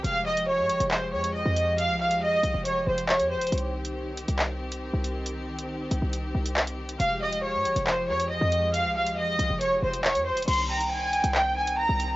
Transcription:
<<
  \new Staff \with { instrumentName = "Flute" } { \time 4/4 \key c \phrygian \tempo 4 = 138 r1 | r1 | r1 | r1 |
r1 | r1 | r8 g''2.~ g''8 | }
  \new Staff \with { instrumentName = "Violin section" } { \time 4/4 \key c \phrygian f''8 ees''8 des''4 c''8 des''8 ees''4 | f''8 f''8 ees''4 des''8 c''8 des''8 c''8 | r1 | r1 |
f''8 ees''8 des''4 c''8 des''8 ees''4 | f''8 f''8 ees''4 des''8 c''8 des''8 c''8 | c'''8 bes''8 aes''4 g''8 aes''8 bes''4 | }
  \new Staff \with { instrumentName = "String section" } { \clef bass \time 4/4 \key c \phrygian << { g'1~ | g'1~ | g'1~ | g'1~ |
g'1~ | g'1 | g1 | } \\ { <f aes>1~ | <f aes>1 | <ees c'>1~ | <ees c'>1 |
<f aes>1~ | <f aes>1 | <ees c'>1 | } >> }
  \new Staff \with { instrumentName = "808-style bass" } { \clef bass \time 4/4 \key c \phrygian f,,4~ f,,16 aes,16 f,,16 f,,8. f,8. f,8.~ | f,16 c,8~ c,32 f,8~ f,32 c,16 f,,8. f,,8. f,16. f,,16. | c,4.~ c,16 c,4. c,8.~ | c,4. c,16 c,8. c,4. |
f,,4~ f,,16 aes,16 f,,16 f,,8. f,8. f,8.~ | f,16 c,8~ c,32 f,8~ f,32 c,16 f,,8. f,,8. f,16. f,,16. | c,4.~ c,16 c,4. c,8. | }
  \new DrumStaff \with { instrumentName = "Drums" } \drummode { \time 4/4 hh8. hh16 r8 hh16 hh16 hc8. hh16 r8 hh8 | hh8. hh16 r8 hh8 hh8. hh16 hc16 hh8 hh32 hh32 | hh32 hh8 r32 hh16 r8 hh16 hh16 hc8. hh16 r8 hh8 | hh8. hh16 r8 hh8 hh8. hh16 hc16 hh8 hh16 |
hh8. hh16 r8 hh16 hh16 hc8. hh16 r8 hh8 | hh8. hh16 r8 hh8 hh8. hh16 hc16 hh8 hh32 hh32 | <cymc hh>32 hh8 r32 hh16 r8 hh16 hh16 hc8. hh16 r8 hh8 | }
>>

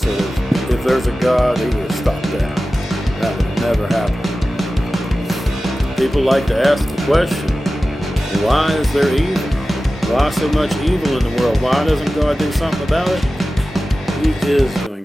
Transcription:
<<
  \new Staff \with { instrumentName = "Picked electric bass" } { \clef bass \time 4/4 \key c \major \tempo 4 = 177 c,8 c,8 c,8 c,8 c,8 c,8 c,8 e,8 | d,8 d,8 d,8 d,8 d,8 d,8 d,8 fis,,8 | g,,8 g,,8 g,,8 g,,8 g,,8 g,,8 g,,8 bes,,8 | bes,,8 bes,,8 bes,,8 bes,,8 bes,,8 bes,,8 bes,,8 bes,,8 |
c,8 c,8 c,8 c,8 c,8 c,8 c,8 c,8 | d,8 d,8 d,8 d,8 d,8 d,8 d,8 fis,,8 | g,,8 g,,8 g,,8 g,,8 g,,8 f,8 g,,8 d,8 | c,8 c,8 c,8 c,8 c,8 c,8 c,8 g,,8 |
g,,8 g,,8 g,,8 g,,8 g,,8 f,8 g,,8 d,8 | f,,8 f,,8 f,,8 f,,8 f,,8 f,,8 f,,8 f,,8 | g,,8 g,,8 g,,8 g,,8 g,,8 f,8 g,,8 b,,8 | }
  \new DrumStaff \with { instrumentName = "Drums" } \drummode { \time 4/4 <cymc bd>8 sn8 <bd cymr>8 sn8 <bd cymr>8 sn8 <bd cymr>8 sn8 | <bd cymr>8 sn8 <bd cymr>8 sn8 <bd cymr>8 sn8 <bd cymr>8 sn8 | <cymc bd>8 sn8 <bd cymr>8 sn8 <bd cymr>8 sn8 <bd cymr>8 sn8 | <bd cymr>8 sn8 <bd cymr>8 sn8 <bd cymr>8 sn8 <bd cymr>8 sn8 |
<cymc bd>8 sn8 <bd cymr>8 sn8 <bd cymr>8 sn8 <bd cymr>8 sn8 | <bd cymr>8 sn8 <bd cymr>8 sn8 <bd cymr>8 sn8 <bd cymr>8 sn8 | <cymc bd>8 sn8 <cymc bd>8 sn8 <cymc bd>8 sn8 <cymc bd>8 sn8 | <cymc bd>8 sn8 <cymc bd>8 sn8 <cymc bd>8 sn8 <cymc bd>8 sn8 |
<cymc bd>8 sn8 <cymc bd>8 sn8 <cymc bd>8 sn8 <cymc bd>8 sn8 | <cymc bd>8 sn8 <cymc bd>8 sn8 <cymc bd>8 sn8 <cymc bd>8 sn8 | <cymc bd>8 sn8 <cymc bd>8 sn8 <cymc bd>8 sn8 <cymc bd>8 sn8 | }
>>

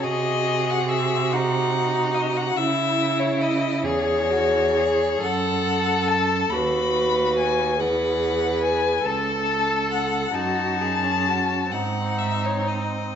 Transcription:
<<
  \new Staff \with { instrumentName = "Violin" } { \time 6/8 \key cis \minor \tempo 4. = 47 dis''8. fis''16 e''8 fis''4 dis''16 fis''16 | e''8. cis''16 dis''8 cis''4. | fis''4 a''8 b''4 gis''8 | fis''4 gis''8 a''4 fis''8 |
a''4. fis''8 e''16 cis''16 dis''8 | }
  \new Staff \with { instrumentName = "Violin" } { \time 6/8 \key cis \minor gis'4. dis'4. | e'4. gis'8 fis'8 gis'8 | a'4. b'4. | b'4. a'4. |
fis'8 gis'8 fis'8 dis'4. | }
  \new Staff \with { instrumentName = "Viola" } { \time 6/8 \key cis \minor fis'2. | e'4. gis'4. | a'4. fis'4. | gis'4. a'4. |
dis'8. cis'8. bis4. | }
  \new Staff \with { instrumentName = "Cello" } { \clef bass \time 6/8 \key cis \minor bis,2. | cis4. e,4. | fis,4. dis,4. | e,4. cis,4. |
fis,4. gis,4. | }
>>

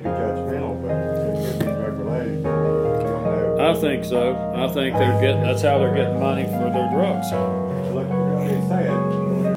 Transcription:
<<
  \new Staff \with { instrumentName = "Harp" } { \time 3/4 \key ees \major \tempo 4 = 76 << { <f'' g''>4 ees''4 d''4 | des''16 ees''16 f''16 des''16 ees''4 bes''4 | aes''4 ges''4 f''16 aes''16 ges''16 f''16 | fes''4 ges''4 des''8. ees''16 | } \\ { <f' aes' c''>4 <aes' c''>2 | <aes' bes'>4 <aes' bes'>4 <ees'' f''>4 | <ces'' ees''>4 <ces'' ees''>2 | <ces'' des''>4 <ces'' des''>4 <ges' aes'>4 | } >> }
  \new Staff \with { instrumentName = "Harp" } { \clef bass \time 3/4 \key ees \major << { f,8 c8 ees8 aes8 c'8 ees8 | ees,8 bes,8 f8 aes8 des'8 f8 | aes,8 ees8 ges8 aes8 ces'8 ges8 | ges,8 des8 ges8 aes8 ces'8 ges8 | } \\ { f2.~ | f2. | r2. | r2. | } >> }
>>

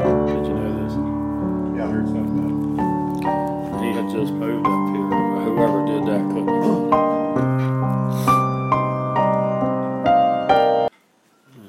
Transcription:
<<
  \new Staff \with { instrumentName = "Upright piano" } { \time 4/4 \key g \minor \tempo 4 = 66 << { d''2 r4 a''8 bes''8~ | bes''4 c'''8 bes''8 a''8 r8 bes''8 c'''8~ | c'''4 d'''8 c'''8 bes''8 r8 f''8 g''8 | } \\ { <fis' a'>2 r4. <d'' g''>8~ | <d'' g''>4. r8 d''4. <ees'' g''>8~ | <ees'' g''>4. r8 <d'' ees''>4. <bes' d''>8 | } >> }
  \new Staff \with { instrumentName = "Upright piano" } { \clef bass \time 4/4 \key g \minor d,8 a,8 d8 fis8 a,8 d8 fis4 | g,8 d8 g8 bes8 d8 g8 bes4 | c8 g8 c'8 ees'8 g8 c'8 ees'4 | }
>>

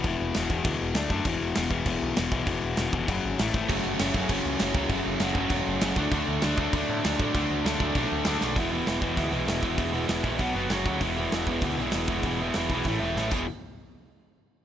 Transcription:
<<
  \new Staff \with { instrumentName = "Overdriven electric guitar" } { \clef bass \time 4/4 \key e \mixolydian \tempo 4 = 197 r1 | r1 | r1 | <fis, cis fis a cis'>4 <fis, cis fis a cis'>8 <fis, cis fis a cis'>8 <fis, cis fis a cis'>4 <fis, cis fis a cis'>8 <fis, cis fis a cis'>8 |
<fis, cis fis a cis'>4 <fis, cis fis a cis'>8 <fis, cis fis a cis'>8 <fis, cis fis a cis'>4 <fis, cis fis a cis'>8 <d fis a d'>8 | <d fis a d'>4 <d fis a d'>8 <d fis a d'>8 <d fis a d'>4 <d fis a d'>8 <d fis a d'>8 | <d fis a d'>4 <d fis a d'>8 <d fis a d'>8 <d fis a d'>4 <d fis a d'>8 <d fis a d'>8 | <e gis b e'>8 <e gis b e'>8 <e gis b e'>8 <e gis b e'>8 <e gis b e'>8 <e gis b e'>8 <e gis b e'>8 <e gis b e'>8 |
<e gis b e'>8 <e gis b e'>8 <e gis b e'>8 <e gis b e'>8 <b, fis b fis'>8 <b, fis b fis'>8 <fis cis' fis' cis''>8 <fis cis' fis' cis''>8 | <e gis b e'>8 <e gis b e'>8 <e gis b e'>8 <e gis b e'>8 <e gis b e'>8 <e gis b e'>8 <e gis b e'>8 <e gis b e'>8 | <e gis b e'>8 <e gis b e'>8 <e gis b e'>8 <e gis b e'>8 <a, e a e'>8 <a, e a e'>8 <a, e a e'>8 <e gis b e' gis'>8 | r1 | }
  \new Staff \with { instrumentName = "Distorted electric guitar" } { \clef bass \time 4/4 \key e \mixolydian <e, b, e>4 <e, b, e>8 <e, b, e>8 <e, b, e>4 <d a d'>8 <d a d'>8 | <e, b, e>4 <e, b, e>8 <e, b, e>8 <e, b, e>4 <e, b, e>8 <e, b, e>8 | <e, b, e>4 <e, b, e>8 <e, b, e>8 <fis, cis fis>4 <a, e a>8 <a, e a>8 | <fis, cis fis>4 <fis, cis fis>8 <fis, cis fis>8 <fis, cis fis>4 <fis, cis fis>8 <fis, cis fis>8 |
<fis, cis fis>4 <fis, cis fis>8 <fis, cis fis>8 <fis, cis fis>4 <fis, cis fis>8 <d a d'>8 | <d a d'>4 <d a d'>8 <d a d'>8 <d a d'>4 <d a d'>8 <d a d'>8 | <d a d'>4 <d a d'>8 <d a d'>8 <d a d'>4 <d a d'>8 <d a d'>8 | <e, b, e>8 <e, b, e>8 <e, b, e>8 <e, b, e>8 <e, b, e>8 <e, b, e>8 <e, b, e>8 <e, b, e>8 |
<e, b, e>8 <e, b, e>8 <e, b, e>8 <e, b, e>8 <b, fis b>8 <b, fis b>8 <fis, cis fis>8 <fis, cis fis>8 | <e, b, e>8 <e, b, e>8 <e, b, e>8 <e, b, e>8 <e, b, e>8 <e, b, e>8 <e, b, e>8 <e, b, e>8 | <e, b, e>8 <e, b, e>8 <e, b, e>8 <e, b, e>8 <a, e a>8 <a, e a>8 <a, e a>8 <e, b, e>8 | r1 | }
  \new Staff \with { instrumentName = "Picked electric bass" } { \clef bass \time 4/4 \key e \mixolydian e,,8 e,,8 e,,8 e,,8 d,8 e,,8 d,8 fis,8 | e,,8 e,,8 e,,8 e,,8 e,,8 b,,8 e,,8 b,,8 | e,,8 e,,8 e,,8 f,,8 fis,,8 gis,,8 a,,8 gis,,8 | fis,,8 fis,,8 fis,,8 fis,,8 fis,,8 cis,8 fis,,8 cis,8 |
fis,,8 fis,,8 fis,,8 fis,,8 e,,8 fis,,8 fis,,8 d,8 | d,8 d,8 d,8 d,8 d,8 a,8 d,8 a,8 | d,8 d,8 d,8 d,8 b,,8 d,8 d,8 b,,8 | e,,4 e,,8 e,,8 d,8 b,,8 e,,8 r8 |
e,,4 e,,8 ais,,8 b,,8 fis,,8 fis,,8 d,8 | e,,4 e,,8 e,,8 d,8 b,,8 e,,8 e,,8 | e,,4 e,,8 b,,8 a,,8 e,,8 a,,8 e,,8 | r1 | }
  \new DrumStaff \with { instrumentName = "Drums" } \drummode { \time 4/4 <cymc bd>4 <cymc sn>8 bd8 <cymc bd>4 <cymc sn>8 bd8 | <cymc bd>4 <cymc sn>8 bd8 <cymc bd>4 <cymc sn>8 bd8 | <cymc bd>4 <cymc sn>8 bd8 <cymc bd>4 <cymc sn>8 bd8 | <cymc bd>4 <cymc sn>8 bd8 <cymc bd>4 <cymc sn>8 bd8 |
<cymc bd>4 <cymc sn>8 bd8 <cymc bd>4 <cymc sn>8 bd8 | <cymc bd>4 <cymc sn>8 bd8 <cymc bd>4 <cymc sn>8 bd8 | <cymc bd>4 <cymc sn>8 bd8 <cymc bd>4 <cymc sn>8 sn8 | <hho bd>4 <hho sn>8 bd8 <hho bd>4 <hho sn>8 bd8 |
<hho bd>4 <hho sn>8 bd8 <hho bd>4 <hho sn>8 bd8 | <hho bd>4 <hho sn>8 bd8 <hho bd>4 <hho sn>8 bd8 | <hho bd>4 <hho sn>8 bd8 <hho bd>4 sn8 <cymc bd>8 | r4 r4 r4 r4 | }
>>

